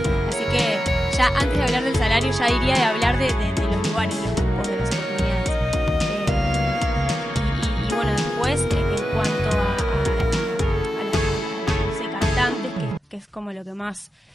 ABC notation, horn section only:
X:1
M:4/4
L:1/8
Q:"Swing 16ths" 1/4=111
K:F#mix
V:1 name="Horn section"
[F,EA]6 z [=A,Gc]- | [=A,Gc]6- [A,Gc] z | [F,DA]6 z [A,Gc]- | [A,Gc]6- [A,Gc] z |
[CFd]6 z [=A,Gc] | z [=A,Gc] z [A,Gc] z [A,Gc] z2 |]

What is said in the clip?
Así que ya antes de hablar del salario, ya diría de hablar de, de- de los lugares, de los cupos, de las oportunidades. Eh, y, y- y bueno, después, eh, en cuanto a, a, a- la- no sé, cantantes, que, que es como lo que más